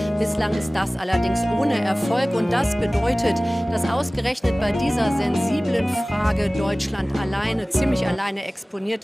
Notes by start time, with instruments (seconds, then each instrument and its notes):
Already playing: fretless electric bass D#2, bass clarinet G#3, synth arpeggio sound D#4, clean electric guitar G#4
0.22 closed hi-hat
0.37 fretless electric bass D#2
0.52 synth arpeggio sound B3, snare, closed hi-hat
0.82 fretless electric bass B1, closed hi-hat
1.12 fretless electric bass A#1, bass clarinet A#3, synth arpeggio sound F4, clean electric guitar A#4, kick, closed hi-hat, shaker
1.43 synth arpeggio sound D#4, closed hi-hat
1.57 fretless electric bass G#2
1.73 bass clarinet G#3, synth arpeggio sound C#4, clean electric guitar G#4, closed hi-hat, shaker
2.02 fretless electric bass A#2, bass clarinet F#3, synth arpeggio sound C#4, clean electric guitar F#4, snare, closed hi-hat
2.32 bass clarinet F3, clean electric guitar F4, synth arpeggio sound F4, closed hi-hat
2.49 fretless electric bass A#2
2.62 bass clarinet G#3, synth arpeggio sound F4, clean electric guitar G#4, kick, closed hi-hat
2.79 fretless electric bass A#1
2.92 bass clarinet A#3, clean electric guitar A#4, kick, closed hi-hat, shaker
3.24 fretless electric bass F2, synth arpeggio sound D#4, closed hi-hat, shaker
3.54 closed hi-hat
3.67 fretless electric bass F2
3.84 synth arpeggio sound C#4, snare, closed hi-hat
4.13 fretless electric bass C#2, closed hi-hat
4.44 fretless electric bass F#1, grand piano C#3 F#3 A#3 C#4, bass clarinet F#3, synth arpeggio sound F#4, clean electric guitar F#4, kick, closed hi-hat, shaker
4.59 bass clarinet G#3, clean electric guitar G#4
4.74 bass clarinet A#3, synth arpeggio sound F4, clean electric guitar A#4, closed hi-hat
4.88 fretless electric bass D#2, bass clarinet B3, clean electric guitar B4
5.03 bass clarinet C#4, synth arpeggio sound D#4, clean electric guitar C#5, closed hi-hat, shaker
5.19 bass clarinet B3, clean electric guitar B4
5.33 fretless electric bass F#2, bass clarinet A#3, synth arpeggio sound D#4, clean electric guitar A#4, snare, closed hi-hat
5.48 bass clarinet G#3, clean electric guitar G#4
5.64 bass clarinet F#3, synth arpeggio sound F4, clean electric guitar F#4, snare, closed hi-hat
5.79 fretless electric bass F#2, bass clarinet B3, clean electric guitar B4
5.93 bass clarinet A#3, clean electric guitar A#4, synth arpeggio sound F5, closed hi-hat
6.08 fretless electric bass F#1, bass clarinet G#3, clean electric guitar G#4
6.24 bass clarinet F#3, clean electric guitar F#4, kick, closed hi-hat, shaker
6.54 fretless electric bass C#2, synth arpeggio sound D#4, snare, closed hi-hat, shaker
6.85 snare, closed hi-hat
6.99 fretless electric bass C#2
7.15 synth arpeggio sound C#4, snare, closed hi-hat
7.44 fretless electric bass A#1, closed hi-hat
7.74 fretless electric bass B1, grand piano D3 F#3 B3 D4, bass clarinet G#3, synth arpeggio sound F#4, clean electric guitar G#4, kick, closed hi-hat, shaker
7.91 bass clarinet F#3, clean electric guitar F#4
8.05 bass clarinet F3, synth arpeggio sound F4, clean electric guitar F4, closed hi-hat